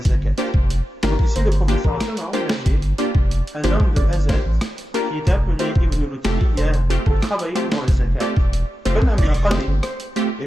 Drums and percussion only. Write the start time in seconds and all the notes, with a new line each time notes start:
0.05 kick, closed hi-hat
0.38 closed hi-hat
0.54 kick
0.70 closed hi-hat
1.03 snare, closed hi-hat
1.19 kick
1.36 closed hi-hat
1.52 closed hi-hat
1.68 closed hi-hat
1.84 kick
2.00 cross-stick, snare, closed hi-hat
2.17 closed hi-hat
2.33 closed hi-hat
2.49 snare
2.66 kick, closed hi-hat
2.82 closed hi-hat
2.98 closed hi-hat
3.15 kick
3.31 closed hi-hat
3.47 closed hi-hat
3.64 closed hi-hat
3.80 kick
3.96 kick, closed hi-hat
4.13 closed hi-hat
4.29 kick, snare, closed hi-hat
4.61 cross-stick, snare, closed hi-hat
4.78 closed hi-hat
4.94 closed hi-hat
5.27 kick, closed hi-hat
5.59 closed hi-hat
5.75 kick
5.92 closed hi-hat
6.25 snare, closed hi-hat
6.41 kick
6.57 closed hi-hat
6.74 closed hi-hat
6.90 closed hi-hat
7.06 kick
7.22 cross-stick, snare, closed hi-hat
7.39 closed hi-hat
7.56 closed hi-hat
7.72 snare
7.88 kick, closed hi-hat
8.20 closed hi-hat
8.37 kick
8.53 closed hi-hat
8.85 closed hi-hat
9.02 kick
9.18 kick, closed hi-hat
9.34 closed hi-hat
9.51 snare, closed hi-hat
9.83 cross-stick, closed hi-hat
10.00 closed hi-hat
10.16 closed hi-hat